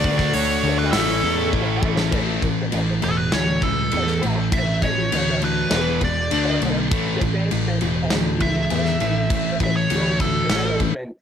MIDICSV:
0, 0, Header, 1, 6, 480
1, 0, Start_track
1, 0, Key_signature, 3, "major"
1, 0, Tempo, 597610
1, 1712, Time_signature, 4, 2, 24, 8
1, 8799, End_track
2, 0, Start_track
2, 0, Title_t, "Lead electric guitar"
2, 0, Program_c, 0, 29
2, 0, Note_on_c, 0, 74, 99
2, 130, Note_off_c, 0, 74, 0
2, 144, Note_on_c, 0, 74, 83
2, 272, Note_off_c, 0, 74, 0
2, 272, Note_on_c, 0, 73, 93
2, 631, Note_on_c, 0, 71, 76
2, 643, Note_off_c, 0, 73, 0
2, 733, Note_off_c, 0, 71, 0
2, 736, Note_on_c, 0, 69, 80
2, 1191, Note_off_c, 0, 69, 0
2, 2443, Note_on_c, 0, 69, 84
2, 2552, Note_off_c, 0, 69, 0
2, 2555, Note_on_c, 0, 71, 79
2, 2665, Note_on_c, 0, 73, 79
2, 2670, Note_off_c, 0, 71, 0
2, 2901, Note_off_c, 0, 73, 0
2, 2917, Note_on_c, 0, 69, 90
2, 3380, Note_off_c, 0, 69, 0
2, 3640, Note_on_c, 0, 76, 91
2, 3869, Note_off_c, 0, 76, 0
2, 3880, Note_on_c, 0, 73, 76
2, 4343, Note_off_c, 0, 73, 0
2, 4371, Note_on_c, 0, 71, 80
2, 4829, Note_off_c, 0, 71, 0
2, 4855, Note_on_c, 0, 74, 95
2, 5311, Note_off_c, 0, 74, 0
2, 6762, Note_on_c, 0, 76, 92
2, 7691, Note_off_c, 0, 76, 0
2, 7739, Note_on_c, 0, 76, 83
2, 7841, Note_off_c, 0, 76, 0
2, 7844, Note_on_c, 0, 73, 72
2, 8190, Note_off_c, 0, 73, 0
2, 8203, Note_on_c, 0, 69, 99
2, 8665, Note_off_c, 0, 69, 0
2, 8799, End_track
3, 0, Start_track
3, 0, Title_t, "Distorted electric guitar"
3, 0, Program_c, 1, 30
3, 0, Note_on_c, 1, 66, 109
3, 752, Note_off_c, 1, 66, 0
3, 763, Note_on_c, 1, 61, 80
3, 769, Note_on_c, 1, 64, 104
3, 1702, Note_off_c, 1, 61, 0
3, 1705, Note_off_c, 1, 64, 0
3, 8799, End_track
4, 0, Start_track
4, 0, Title_t, "Distorted electric guitar"
4, 0, Program_c, 2, 30
4, 0, Note_on_c, 2, 50, 101
4, 0, Note_on_c, 2, 57, 96
4, 0, Note_on_c, 2, 62, 99
4, 495, Note_off_c, 2, 50, 0
4, 499, Note_off_c, 2, 62, 0
4, 501, Note_off_c, 2, 57, 0
4, 509, Note_on_c, 2, 62, 78
4, 515, Note_on_c, 2, 57, 85
4, 522, Note_on_c, 2, 50, 70
4, 736, Note_off_c, 2, 62, 0
4, 740, Note_off_c, 2, 57, 0
4, 743, Note_off_c, 2, 50, 0
4, 746, Note_on_c, 2, 45, 101
4, 754, Note_on_c, 2, 52, 96
4, 763, Note_on_c, 2, 57, 87
4, 1454, Note_off_c, 2, 45, 0
4, 1456, Note_off_c, 2, 57, 0
4, 1458, Note_off_c, 2, 52, 0
4, 1466, Note_on_c, 2, 57, 85
4, 1475, Note_on_c, 2, 52, 80
4, 1481, Note_on_c, 2, 45, 77
4, 1692, Note_off_c, 2, 45, 0
4, 1694, Note_off_c, 2, 57, 0
4, 1697, Note_off_c, 2, 52, 0
4, 1702, Note_on_c, 2, 45, 86
4, 1706, Note_on_c, 2, 52, 91
4, 1710, Note_on_c, 2, 57, 87
4, 1932, Note_off_c, 2, 45, 0
4, 1934, Note_off_c, 2, 52, 0
4, 1936, Note_off_c, 2, 57, 0
4, 1950, Note_on_c, 2, 45, 61
4, 1954, Note_on_c, 2, 52, 72
4, 2166, Note_off_c, 2, 45, 0
4, 2168, Note_off_c, 2, 52, 0
4, 2190, Note_on_c, 2, 45, 66
4, 2194, Note_on_c, 2, 52, 71
4, 2406, Note_off_c, 2, 45, 0
4, 2408, Note_off_c, 2, 52, 0
4, 2430, Note_on_c, 2, 45, 65
4, 2432, Note_on_c, 2, 52, 75
4, 2647, Note_off_c, 2, 45, 0
4, 2648, Note_off_c, 2, 52, 0
4, 2671, Note_on_c, 2, 45, 65
4, 2675, Note_on_c, 2, 52, 77
4, 2887, Note_off_c, 2, 45, 0
4, 2889, Note_off_c, 2, 52, 0
4, 2911, Note_on_c, 2, 45, 73
4, 2914, Note_on_c, 2, 52, 86
4, 3127, Note_off_c, 2, 45, 0
4, 3129, Note_off_c, 2, 52, 0
4, 3149, Note_on_c, 2, 45, 80
4, 3153, Note_on_c, 2, 52, 77
4, 3366, Note_off_c, 2, 45, 0
4, 3369, Note_off_c, 2, 52, 0
4, 3393, Note_on_c, 2, 45, 69
4, 3396, Note_on_c, 2, 52, 77
4, 3609, Note_off_c, 2, 45, 0
4, 3610, Note_off_c, 2, 52, 0
4, 3640, Note_on_c, 2, 45, 69
4, 3643, Note_on_c, 2, 52, 91
4, 3852, Note_off_c, 2, 45, 0
4, 3854, Note_off_c, 2, 52, 0
4, 3880, Note_on_c, 2, 45, 71
4, 3882, Note_on_c, 2, 52, 63
4, 4092, Note_off_c, 2, 45, 0
4, 4093, Note_off_c, 2, 52, 0
4, 4123, Note_on_c, 2, 45, 66
4, 4127, Note_on_c, 2, 52, 66
4, 4334, Note_off_c, 2, 45, 0
4, 4336, Note_off_c, 2, 52, 0
4, 4357, Note_on_c, 2, 45, 65
4, 4360, Note_on_c, 2, 52, 75
4, 4571, Note_off_c, 2, 45, 0
4, 4573, Note_off_c, 2, 52, 0
4, 4595, Note_on_c, 2, 40, 74
4, 4600, Note_on_c, 2, 47, 77
4, 4601, Note_on_c, 2, 52, 86
4, 4820, Note_off_c, 2, 40, 0
4, 4823, Note_off_c, 2, 47, 0
4, 4823, Note_off_c, 2, 52, 0
4, 4836, Note_on_c, 2, 40, 72
4, 4837, Note_on_c, 2, 47, 69
4, 5051, Note_off_c, 2, 40, 0
4, 5052, Note_off_c, 2, 47, 0
4, 5069, Note_on_c, 2, 50, 84
4, 5075, Note_on_c, 2, 57, 95
4, 5075, Note_on_c, 2, 62, 104
4, 5298, Note_off_c, 2, 50, 0
4, 5300, Note_off_c, 2, 57, 0
4, 5300, Note_off_c, 2, 62, 0
4, 5314, Note_on_c, 2, 50, 74
4, 5319, Note_on_c, 2, 57, 79
4, 5531, Note_off_c, 2, 50, 0
4, 5533, Note_off_c, 2, 57, 0
4, 5551, Note_on_c, 2, 45, 81
4, 5552, Note_on_c, 2, 52, 93
4, 5556, Note_on_c, 2, 57, 104
4, 5779, Note_off_c, 2, 45, 0
4, 5780, Note_off_c, 2, 52, 0
4, 5782, Note_off_c, 2, 57, 0
4, 5793, Note_on_c, 2, 45, 76
4, 5796, Note_on_c, 2, 52, 73
4, 6010, Note_off_c, 2, 45, 0
4, 6012, Note_off_c, 2, 52, 0
4, 6033, Note_on_c, 2, 45, 68
4, 6034, Note_on_c, 2, 52, 70
4, 6251, Note_off_c, 2, 45, 0
4, 6251, Note_off_c, 2, 52, 0
4, 6273, Note_on_c, 2, 45, 62
4, 6277, Note_on_c, 2, 52, 76
4, 6491, Note_off_c, 2, 45, 0
4, 6493, Note_off_c, 2, 52, 0
4, 6514, Note_on_c, 2, 45, 70
4, 6516, Note_on_c, 2, 52, 82
4, 6731, Note_off_c, 2, 45, 0
4, 6732, Note_off_c, 2, 52, 0
4, 6749, Note_on_c, 2, 45, 75
4, 6753, Note_on_c, 2, 52, 80
4, 6969, Note_off_c, 2, 45, 0
4, 6971, Note_off_c, 2, 52, 0
4, 6995, Note_on_c, 2, 45, 76
4, 6997, Note_on_c, 2, 52, 84
4, 7212, Note_off_c, 2, 45, 0
4, 7213, Note_off_c, 2, 52, 0
4, 7236, Note_on_c, 2, 45, 71
4, 7240, Note_on_c, 2, 52, 69
4, 7453, Note_off_c, 2, 45, 0
4, 7454, Note_off_c, 2, 52, 0
4, 7469, Note_on_c, 2, 45, 70
4, 7473, Note_on_c, 2, 52, 81
4, 7689, Note_off_c, 2, 45, 0
4, 7691, Note_off_c, 2, 52, 0
4, 7711, Note_on_c, 2, 45, 72
4, 7715, Note_on_c, 2, 52, 77
4, 7930, Note_off_c, 2, 45, 0
4, 7932, Note_off_c, 2, 52, 0
4, 7948, Note_on_c, 2, 45, 69
4, 7953, Note_on_c, 2, 52, 72
4, 8169, Note_off_c, 2, 45, 0
4, 8171, Note_off_c, 2, 52, 0
4, 8197, Note_on_c, 2, 45, 66
4, 8198, Note_on_c, 2, 52, 82
4, 8413, Note_off_c, 2, 45, 0
4, 8414, Note_off_c, 2, 52, 0
4, 8428, Note_on_c, 2, 45, 72
4, 8435, Note_on_c, 2, 52, 75
4, 8649, Note_off_c, 2, 45, 0
4, 8652, Note_off_c, 2, 52, 0
4, 8671, Note_on_c, 2, 45, 72
4, 8673, Note_on_c, 2, 52, 85
4, 8799, Note_off_c, 2, 45, 0
4, 8799, Note_off_c, 2, 52, 0
4, 8799, End_track
5, 0, Start_track
5, 0, Title_t, "Picked electric bass"
5, 0, Program_c, 3, 34
5, 35, Note_on_c, 3, 38, 103
5, 262, Note_off_c, 3, 38, 0
5, 274, Note_on_c, 3, 38, 96
5, 501, Note_off_c, 3, 38, 0
5, 512, Note_on_c, 3, 38, 92
5, 740, Note_off_c, 3, 38, 0
5, 751, Note_on_c, 3, 33, 90
5, 979, Note_off_c, 3, 33, 0
5, 991, Note_on_c, 3, 40, 82
5, 1219, Note_off_c, 3, 40, 0
5, 1230, Note_on_c, 3, 33, 97
5, 1459, Note_off_c, 3, 33, 0
5, 1465, Note_on_c, 3, 33, 86
5, 1705, Note_off_c, 3, 33, 0
5, 1708, Note_on_c, 3, 33, 80
5, 1915, Note_off_c, 3, 33, 0
5, 1949, Note_on_c, 3, 33, 84
5, 2155, Note_off_c, 3, 33, 0
5, 2199, Note_on_c, 3, 33, 86
5, 2401, Note_off_c, 3, 33, 0
5, 2438, Note_on_c, 3, 28, 82
5, 2641, Note_off_c, 3, 28, 0
5, 2680, Note_on_c, 3, 38, 77
5, 2882, Note_off_c, 3, 38, 0
5, 2910, Note_on_c, 3, 37, 83
5, 3117, Note_off_c, 3, 37, 0
5, 3159, Note_on_c, 3, 40, 83
5, 3361, Note_off_c, 3, 40, 0
5, 3401, Note_on_c, 3, 33, 81
5, 3603, Note_off_c, 3, 33, 0
5, 3635, Note_on_c, 3, 33, 79
5, 3840, Note_off_c, 3, 33, 0
5, 3872, Note_on_c, 3, 33, 87
5, 4078, Note_off_c, 3, 33, 0
5, 4119, Note_on_c, 3, 38, 83
5, 4529, Note_off_c, 3, 38, 0
5, 4593, Note_on_c, 3, 28, 84
5, 4799, Note_off_c, 3, 28, 0
5, 4834, Note_on_c, 3, 28, 86
5, 5040, Note_off_c, 3, 28, 0
5, 5077, Note_on_c, 3, 38, 89
5, 5282, Note_off_c, 3, 38, 0
5, 5313, Note_on_c, 3, 35, 79
5, 5520, Note_off_c, 3, 35, 0
5, 5553, Note_on_c, 3, 33, 87
5, 5760, Note_off_c, 3, 33, 0
5, 5793, Note_on_c, 3, 33, 98
5, 6000, Note_off_c, 3, 33, 0
5, 6043, Note_on_c, 3, 33, 85
5, 6246, Note_off_c, 3, 33, 0
5, 6282, Note_on_c, 3, 28, 84
5, 6486, Note_off_c, 3, 28, 0
5, 6517, Note_on_c, 3, 38, 91
5, 6723, Note_off_c, 3, 38, 0
5, 6753, Note_on_c, 3, 37, 82
5, 6961, Note_off_c, 3, 37, 0
5, 6996, Note_on_c, 3, 40, 88
5, 7202, Note_off_c, 3, 40, 0
5, 7236, Note_on_c, 3, 33, 83
5, 7442, Note_off_c, 3, 33, 0
5, 7474, Note_on_c, 3, 33, 84
5, 7681, Note_off_c, 3, 33, 0
5, 7712, Note_on_c, 3, 33, 96
5, 7920, Note_off_c, 3, 33, 0
5, 7958, Note_on_c, 3, 38, 95
5, 8369, Note_off_c, 3, 38, 0
5, 8438, Note_on_c, 3, 33, 84
5, 8643, Note_off_c, 3, 33, 0
5, 8676, Note_on_c, 3, 33, 77
5, 8799, Note_off_c, 3, 33, 0
5, 8799, End_track
6, 0, Start_track
6, 0, Title_t, "Drums"
6, 34, Note_on_c, 9, 36, 95
6, 114, Note_off_c, 9, 36, 0
6, 149, Note_on_c, 9, 38, 37
6, 153, Note_on_c, 9, 36, 85
6, 230, Note_off_c, 9, 38, 0
6, 233, Note_off_c, 9, 36, 0
6, 268, Note_on_c, 9, 46, 66
6, 348, Note_off_c, 9, 46, 0
6, 747, Note_on_c, 9, 38, 104
6, 747, Note_on_c, 9, 46, 69
6, 827, Note_off_c, 9, 38, 0
6, 827, Note_off_c, 9, 46, 0
6, 1229, Note_on_c, 9, 36, 69
6, 1309, Note_off_c, 9, 36, 0
6, 1467, Note_on_c, 9, 36, 106
6, 1548, Note_off_c, 9, 36, 0
6, 1586, Note_on_c, 9, 38, 98
6, 1666, Note_off_c, 9, 38, 0
6, 1704, Note_on_c, 9, 49, 80
6, 1706, Note_on_c, 9, 36, 111
6, 1785, Note_off_c, 9, 49, 0
6, 1787, Note_off_c, 9, 36, 0
6, 1947, Note_on_c, 9, 36, 83
6, 1947, Note_on_c, 9, 49, 50
6, 2027, Note_off_c, 9, 36, 0
6, 2028, Note_off_c, 9, 49, 0
6, 2184, Note_on_c, 9, 49, 70
6, 2265, Note_off_c, 9, 49, 0
6, 2426, Note_on_c, 9, 49, 57
6, 2507, Note_off_c, 9, 49, 0
6, 2668, Note_on_c, 9, 38, 100
6, 2668, Note_on_c, 9, 49, 67
6, 2748, Note_off_c, 9, 38, 0
6, 2748, Note_off_c, 9, 49, 0
6, 2906, Note_on_c, 9, 49, 46
6, 2908, Note_on_c, 9, 36, 78
6, 2987, Note_off_c, 9, 49, 0
6, 2988, Note_off_c, 9, 36, 0
6, 3144, Note_on_c, 9, 49, 65
6, 3225, Note_off_c, 9, 49, 0
6, 3268, Note_on_c, 9, 38, 30
6, 3349, Note_off_c, 9, 38, 0
6, 3394, Note_on_c, 9, 49, 59
6, 3475, Note_off_c, 9, 49, 0
6, 3632, Note_on_c, 9, 36, 109
6, 3635, Note_on_c, 9, 49, 81
6, 3712, Note_off_c, 9, 36, 0
6, 3715, Note_off_c, 9, 49, 0
6, 3872, Note_on_c, 9, 49, 63
6, 3873, Note_on_c, 9, 36, 72
6, 3952, Note_off_c, 9, 49, 0
6, 3953, Note_off_c, 9, 36, 0
6, 4113, Note_on_c, 9, 49, 81
6, 4194, Note_off_c, 9, 49, 0
6, 4350, Note_on_c, 9, 49, 55
6, 4430, Note_off_c, 9, 49, 0
6, 4585, Note_on_c, 9, 38, 111
6, 4585, Note_on_c, 9, 49, 71
6, 4665, Note_off_c, 9, 38, 0
6, 4665, Note_off_c, 9, 49, 0
6, 4826, Note_on_c, 9, 49, 50
6, 4831, Note_on_c, 9, 36, 69
6, 4907, Note_off_c, 9, 49, 0
6, 4912, Note_off_c, 9, 36, 0
6, 5068, Note_on_c, 9, 49, 77
6, 5148, Note_off_c, 9, 49, 0
6, 5314, Note_on_c, 9, 49, 59
6, 5395, Note_off_c, 9, 49, 0
6, 5553, Note_on_c, 9, 49, 80
6, 5554, Note_on_c, 9, 36, 120
6, 5634, Note_off_c, 9, 36, 0
6, 5634, Note_off_c, 9, 49, 0
6, 5794, Note_on_c, 9, 36, 74
6, 5794, Note_on_c, 9, 49, 51
6, 5874, Note_off_c, 9, 49, 0
6, 5875, Note_off_c, 9, 36, 0
6, 6032, Note_on_c, 9, 49, 69
6, 6112, Note_off_c, 9, 49, 0
6, 6271, Note_on_c, 9, 49, 58
6, 6351, Note_off_c, 9, 49, 0
6, 6509, Note_on_c, 9, 38, 100
6, 6509, Note_on_c, 9, 49, 65
6, 6590, Note_off_c, 9, 38, 0
6, 6590, Note_off_c, 9, 49, 0
6, 6749, Note_on_c, 9, 49, 53
6, 6752, Note_on_c, 9, 36, 80
6, 6829, Note_off_c, 9, 49, 0
6, 6833, Note_off_c, 9, 36, 0
6, 6989, Note_on_c, 9, 49, 71
6, 7070, Note_off_c, 9, 49, 0
6, 7109, Note_on_c, 9, 38, 30
6, 7190, Note_off_c, 9, 38, 0
6, 7230, Note_on_c, 9, 49, 56
6, 7310, Note_off_c, 9, 49, 0
6, 7471, Note_on_c, 9, 49, 82
6, 7472, Note_on_c, 9, 36, 116
6, 7551, Note_off_c, 9, 49, 0
6, 7552, Note_off_c, 9, 36, 0
6, 7710, Note_on_c, 9, 49, 56
6, 7713, Note_on_c, 9, 36, 80
6, 7790, Note_off_c, 9, 49, 0
6, 7793, Note_off_c, 9, 36, 0
6, 7952, Note_on_c, 9, 49, 84
6, 8032, Note_off_c, 9, 49, 0
6, 8190, Note_on_c, 9, 49, 64
6, 8193, Note_on_c, 9, 36, 77
6, 8271, Note_off_c, 9, 49, 0
6, 8273, Note_off_c, 9, 36, 0
6, 8430, Note_on_c, 9, 38, 102
6, 8430, Note_on_c, 9, 49, 87
6, 8510, Note_off_c, 9, 38, 0
6, 8510, Note_off_c, 9, 49, 0
6, 8673, Note_on_c, 9, 49, 55
6, 8675, Note_on_c, 9, 36, 73
6, 8754, Note_off_c, 9, 49, 0
6, 8755, Note_off_c, 9, 36, 0
6, 8799, End_track
0, 0, End_of_file